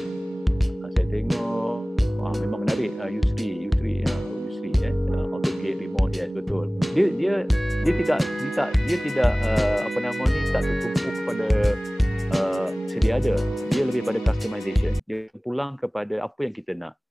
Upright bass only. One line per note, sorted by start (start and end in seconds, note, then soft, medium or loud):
0.47 0.59 G#1 medium
0.97 1.25 G#1 medium
1.99 2.44 G#1 loud
3.23 3.35 G#1 medium
3.73 4.17 F#1 medium
4.75 5.20 F#1 loud
5.99 6.10 G#1 medium
6.47 6.76 G#1 medium
7.50 7.95 G#1 loud
8.75 8.86 G#1 medium
9.24 9.69 F#1 medium
10.26 10.71 F#1 loud
11.50 11.62 G#1 medium
12.00 12.28 G#1 medium
13.02 13.47 G#1 loud
14.26 14.38 G#1 medium
14.76 15.00 F#1 loud